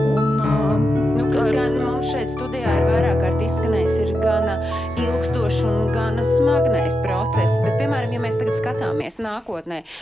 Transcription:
Already playing: C#2 C#3 C#4 E4 A4 C#5 E5 A5 E6
0.17 E6
0.44 D2
0.69 A2
0.95 F#4
1.23 A4
1.53 D5
1.79 F#5
2.09 A5
2.37 D6
2.65 E1 E2
2.97 E3
3.27 E4
3.57 A4
3.85 C#5
4.15 E5
4.42 A5
4.71 C#6
4.97 E2
5.29 B2
5.59 E4
5.88 G#4
6.17 B4
6.48 E5
6.78 G#5
7.07 B5
7.33 A2 A5
7.63 E3 C#5
7.91 A5
8.19 A4
8.47 C#5
8.74 A4

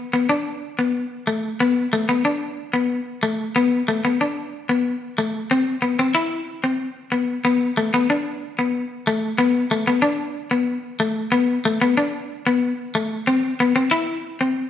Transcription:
0.13 B3
0.29 D4
0.79 B3
1.27 A3
1.60 B3
1.93 A3
2.09 B3
2.25 D4
2.74 B3
3.23 A3
3.56 B3
3.88 A3
4.05 B3
4.21 D4
4.69 B3
5.18 A3
5.51 C4
5.82 B3
5.99 C4
6.15 E4
6.64 C4
7.12 B3
7.45 B3
7.77 A3
7.94 B3
8.10 D4
8.59 B3
9.07 A3
9.38 B3
9.71 A3
9.87 B3
10.02 D4
10.51 B3
11.00 A3
11.32 B3
11.65 A3
11.82 B3
11.97 D4
12.47 B3
12.95 A3
13.27 C4
13.60 B3
13.76 C4
13.91 E4
14.41 C4

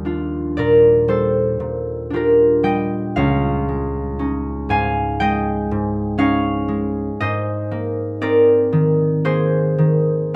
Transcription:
Already playing: D#2 F3 G3 A#4 D5 D#5 F5 G5
0.05 D4 F4
0.57 A#2 A#4 D5
1.08 G3 A4 C5
1.60 A#2
2.10 D4 F4 G4
2.16 A#4
2.63 G3 D#5 G5
3.16 C#2 C#5 F5
3.69 G#3
4.19 C#4 D#4
4.69 G#2 F5 G#5
5.20 G#3 D#5 G5
5.71 G#2
6.18 C#4 D#4 C#5 F5
6.68 G#3
7.20 G#2 C5 D#5
7.71 A#3
8.21 C4 D#4 A#4 D5
8.73 D#3
9.25 A#3 G#4 C5
9.78 D#3

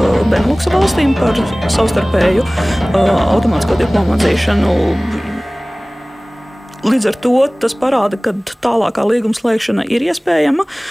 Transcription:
Already playing: G1 G2 D3 G3 A#3 D4 A#4
0.03 floor tom, mid tom
0.12 G2 D3 G3 A#3 D4 A#4, floor tom
0.36 A2 E3 A3 C4 E4, kick, floor tom
0.58 A2 E3 A3 C4 E4
0.70 floor tom
0.81 A2 E3 A3 C4 E4 C5, kick, snare
0.93 mid tom
1.03 A2 E3 A3 C4 E4 A4
1.16 floor tom
1.26 A2 E3 A3 C4 E4 C5, kick, floor tom
1.38 mid tom
1.49 A2 E3 A3 C4 E4 C5
1.62 floor tom
1.72 A2 E3 A3 C4 E4, kick, mid tom
1.76 A4
1.86 floor tom, mid tom
1.96 A2 E3 A3 C4 E4 C5, floor tom
2.21 C3 G3 A#3 E4 C5, kick, floor tom
2.45 C3 G3 A#3 E4 A#4
2.57 floor tom
2.68 C3 G3 A#3 E4 C5, kick
2.80 floor tom, mid tom
2.94 C3 G3 A#3 E4 F5
3.06 floor tom
3.17 C3 G3 A#3 E4, kick, floor tom
3.30 mid tom
3.43 C3 G3 A#3 E4
3.55 floor tom
3.68 C3 G3 A#3 E4, kick, mid tom
3.81 floor tom
3.94 C3 G3 A#3 E4, floor tom
4.20 G2 D3 G3 A#3 D4, snare, floor tom, ride bell

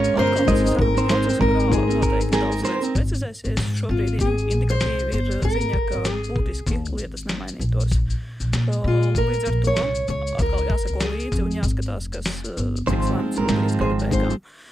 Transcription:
Already playing: G#3 C#4 F4 A#4 C#5
0.04 shaker
0.16 G1 G#3 C#4 F4 A#4 C5, snare
0.35 C#4 F4 A#4, shaker
0.46 G#1 G#3 A#3 C4 D#4 A#4 D#5, kick, shaker
0.53 C4
0.64 C4 D#4 A#4, shaker
0.79 G#1 A#4, kick
0.94 C4 D#4 A#4 C5, shaker
1.08 G#3 C4 D#4 A#4 C5, snare, shaker
1.26 C4 D#4 A#4, shaker
1.39 G#1 G#3 C4 D#4 A#4, kick
1.60 shaker
1.69 G#3 C4 D#4 G#4 A#4, kick, shaker
1.87 C4 D#4 A#4, shaker
2.02 A#4, kick, shaker
2.21 shaker
2.31 G#3 C4 D#4 G#4 A#4, snare, shaker
2.52 shaker
2.62 G#3 C4 D#4 A#4 C5, snare, shaker
2.80 C4 D#4 A#4, shaker
2.95 G#1, kick, shaker
3.14 shaker
3.45 G#1, shaker
3.57 G#2, snare, shaker
3.76 shaker
3.89 G#1 F4
4.07 shaker
4.19 G#4, kick, shaker
4.38 shaker
4.50 A#1, shaker
4.69 C5, shaker
4.80 C2, snare, shaker
4.99 shaker
5.12 G1 C5, shaker
5.31 shaker
5.42 G#1 A#4, kick, shaker
5.61 shaker
5.73 kick
5.92 G#1, shaker
6.05 G#4, snare, shaker
6.24 shaker
6.36 C2, kick
6.54 shaker
6.67 D#2, kick, shaker
6.85 shaker
6.98 G#1, shaker
7.17 shaker
7.29 snare, shaker
7.48 shaker
7.59 A#1, shaker
7.80 shaker
7.92 kick, shaker
8.10 shaker
8.40 A#1, shaker
8.53 A#2, snare, shaker
8.72 shaker
8.84 A#2 F4
9.03 shaker
9.15 A#4, kick, shaker
9.33 shaker
9.46 A#1, shaker
9.64 C#5, shaker
9.76 C2, snare, shaker
9.95 shaker
10.08 C#2 C#5, shaker
10.27 shaker
10.39 C#2 A#4, kick, shaker
10.58 shaker
10.70 kick
10.87 C#2, shaker
11.00 G#4, snare, shaker
11.20 shaker
11.32 F2, kick, shaker
11.51 shaker
11.63 G#1, kick, shaker
11.82 shaker
11.95 F1
12.13 shaker
12.25 snare, shaker
12.44 shaker
12.57 G1, shaker
12.76 shaker
12.86 G#1 G#2 D#3 F3 G#3 C4 D#4 F4 C5, kick, shaker
13.06 shaker
13.17 F3 G#3 C4 F4
13.36 G#1 F3 G#3 C4 F4 A#4, shaker
13.48 G#2 D#3 F3 G#3 C4 F4, snare, shaker
13.68 shaker
13.80 G#1 G#4 C5
13.99 shaker
14.11 G#3 D#4 F4 C5, kick, shaker
14.29 F3 G#3 C4 F4, shaker

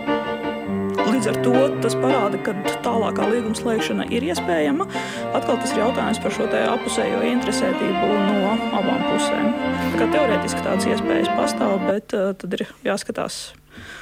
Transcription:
Already playing: F5
0.06 D2 D4 A#4
0.24 D2 D4 A#4
0.43 D2 D4 A#4
0.61 G2
0.98 D4 B4 F5
1.16 C3
1.53 D#4 A#4 D#5
1.72 C3
2.09 D#4 A4 F5
2.27 D3
2.64 D4 A#4 F5
2.83 G2
3.20 D#4 A#4 G5
3.40 D#2
3.78 D#4 A#4 G5
3.98 F2
4.36 C4 A4 F5
4.56 C2
4.94 C4 A4 F5
5.13 A#2 A#3 D5 F5
5.32 F5
5.51 C4 A#5
5.69 F2 D4 D6
5.88 A#3 A#5
6.07 A3 F5
6.25 D#2 G3 C5 G5
6.33 A3
6.39 G3
6.44 D#5
6.62 A3 G5
6.81 D#2 A#3 C6
7.00 G5
7.18 D#5
7.36 D#2 C4 A4 F5
7.54 C5
7.73 D#4 D#5
7.91 D#2 F4 F5
8.10 D4 D#5
8.28 C4 C5
8.46 D2 A#3 A#4
8.65 D5
8.83 C4 F5
9.01 D2 D4 A#5
9.20 F5
9.39 D5
9.56 F2 C4 A4 F5
9.75 A4 F5
9.93 E4 A4 F5
10.11 F2 F4 A4 F5
10.30 D4 A4 F5
10.48 C4 A4 F5
10.67 G2 A#3 A#4 E5
10.86 A#4 E5
11.04 E4 A#4 E5
11.22 A2 F4 C5 F5
11.41 D4 C5 F5
11.60 C4 C5 F5
11.79 A#2 D4 A#4 F5

